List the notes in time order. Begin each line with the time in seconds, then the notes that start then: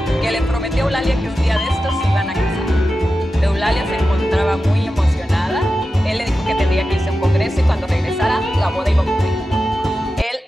0.06 G#1 E3 G#3 D4 E4 B4 C5
0.26 D4 E4 B4
0.39 B1 G#3 D4 E4 B4
0.59 D4 E4 B4, muted upright bass stroke
0.71 G#1 E3 G#3 D4 E4 B4
0.91 D4 E4 B4, muted upright bass stroke
1.04 A1 A2 E3 G3 C#4 E4 A4
1.24 G3 C#4 E4 A4, muted upright bass stroke
1.35 C#2 A2 E3 G3 C#4 E4 A4
1.56 G3 C#4 E4 A4 C6
1.69 E2 G3 C#4 E4 A4 G5
1.89 G3 C#4 E4 A4 C6, muted upright bass stroke
2.01 G2 A2 E3 G3 C#4 E4 A4 G5
2.22 G3 C#4 E4 A4, muted upright bass stroke
2.34 A1 A2 E3 G3 C#4 E4 G4 A4 B4
2.54 G3 C#4 E4 A4, muted upright bass stroke
2.67 C#2 A2 E3 G3 A3 C#4 E4 F#4 A4
2.88 G3 C#4 E4 A4
2.99 E2 G3 C#4 E4 A4
3.20 G3 C#4 E4 A4, muted upright bass stroke
3.33 C#2 A2 E3 G3 C#4 E4 A4
3.53 G3 C#4 E4 A4, muted upright bass stroke
3.65 A1 A2 E3 G3 C#4 E4 G4 A4 B4
3.86 G3 C#4 E4 A4, muted upright bass stroke
3.98 C#2 A2 E3 G3 A3 C#4 E4 F#4 A4
4.18 G3 C#4 E4 A4, muted upright bass stroke
4.30 E2 G3 C#4 E4 A4
4.51 G3 C#4 E4 A4, muted upright bass stroke
4.63 G2 A2 E3 G3 C#4 E4 A4
4.83 G3 C#4 E4 A4, muted upright bass stroke
4.96 D2 D3 A3 C4 F#4 A4
5.16 C4 F#4 A4, muted upright bass stroke
5.29 F#2 D3 A3 C4 F#4 A4
5.49 C4 F#4 A4, muted upright bass stroke
5.61 A2 A3 C4 F#4 A4
5.81 C4 F#4 A4 B4, muted upright bass stroke
5.93 F#2 D3 A3 C4 F#4 A4
6.14 C4 F#4 A4, muted upright bass stroke
6.26 A1 A2 E3 G3 C#4 G4 A4
6.46 G3 C#4 G4 A4, muted upright bass stroke
6.58 C#2 A2 E3 G3 C#4 F#4 G4 A4
6.78 G3 C#4 E4 G4 A4, muted upright bass stroke
6.90 E2 G3 C#4 G4 A4
7.10 G3 C#4 G4 A4, muted upright bass stroke
7.23 G2 A2 E3 G3 C#4 G4 A4
7.43 G3 C#4 G4 A4, muted upright bass stroke
7.56 D2 D3 A3 C4 F#4 A4
7.76 C4 F#4 A4, muted upright bass stroke
7.88 F#2 D3 A3 C4 F#4 A4
8.08 C4 F#4 A4, muted upright bass stroke
8.20 A2 A3 C4 F#4 A4
8.40 C4 F#4 A4 B4, muted upright bass stroke
8.53 F#2 D3 A3 C4 F#4 A4
8.73 C4 F#4 A4, muted upright bass stroke
8.85 D2 D3 A3 C4 F#4 A4
9.05 C4 F#4 A4, muted upright bass stroke
9.18 F#2 D3 A3 C4 F#4 A4
9.39 C4 E4 F#4 A4, muted upright bass stroke
9.51 A2 A3 C4 F#4 A4
9.72 C4 F#4 A4, muted upright bass stroke
9.84 C3 D3 A3 C4 F#4 A4
10.05 C4 F#4 A4, muted upright bass stroke
10.17 A1 A2 E3 G3 C#4 G4 A4